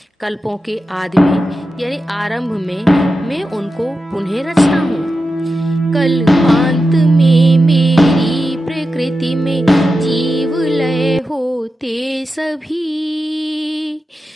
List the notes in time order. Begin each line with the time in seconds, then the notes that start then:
0.32 E3 E4
1.17 snare
2.87 snare
4.57 snare
6.27 snare
6.49 snare
7.13 A4
7.98 snare
9.68 snare